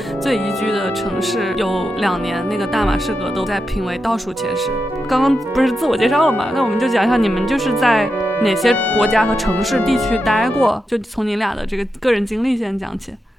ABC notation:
X:1
M:4/4
L:1/8
Q:1/4=113
K:Bm
V:1 name="Trumpet"
e4 c2 c2 | d6- d z | d2 B2 c2 f2 | c2 c2 d2 B2 |
f2 c e ^e e c d |]
V:2 name="Flugelhorn"
G4 F2 F2 | D6- D z | B2 F A ^A A F G | ^A2 F A B c d2 |
F ^G A2 c2 G2 |]
V:3 name="Trombone"
E, A, G,2 F,2 ^A,2 | B, C D C B, A, B, F, | z8 | z8 |
A,4 ^G,2 ^E,2 |]
V:4 name="Bass trombone" clef=bass
C,2 G,, A,, ^A,, A,, F,, G,, | B,,6- B,, z | B,, C, D,2 F,2 C,2 | F, F, E,2 D,2 F, E, |
F, C, E, F, ^E, C, C, B,, |]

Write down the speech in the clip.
最宜居的城市，有两年那个大马士革都在评为倒数前十。刚刚不是自我介绍了吗？那我们就讲一下你们就是在哪些国家和城市地区待过，就从你俩的这个个人经历先讲起。